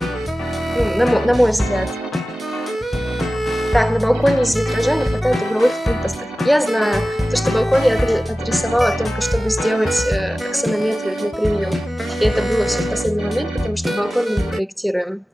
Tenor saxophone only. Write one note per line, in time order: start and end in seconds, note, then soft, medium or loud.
0.01 0.16 B4 medium
0.15 0.26 A4 medium
0.28 1.57 E4 loud
2.42 2.70 D#4 medium
2.68 2.84 A4 medium
2.82 3.23 B4 medium
3.21 4.24 A4 loud
4.55 4.67 A4 loud
4.68 5.19 A4 medium
5.22 5.59 G4 medium
5.62 6.12 E4 loud
6.68 6.80 A4 medium
6.81 7.32 A4 loud
7.35 7.76 G4 medium
7.75 8.25 E4 loud
8.81 8.93 D5 loud
9.21 9.35 B4 medium
9.33 9.49 A#4 medium
9.48 9.59 A4 medium
9.61 9.76 B4 medium
9.74 9.85 A4 medium
9.87 10.12 B4 loud
10.40 10.52 B3 medium
10.54 11.31 D4 medium
11.33 11.61 E4 medium
11.60 11.88 D4 medium
11.86 11.98 B3 medium
12.00 13.54 B3 loud
13.87 13.98 B4 loud
14.01 14.12 A#4 medium
14.13 14.25 A4 medium
14.26 14.37 B4 medium
14.39 14.51 A#4 medium
14.52 14.61 A4 medium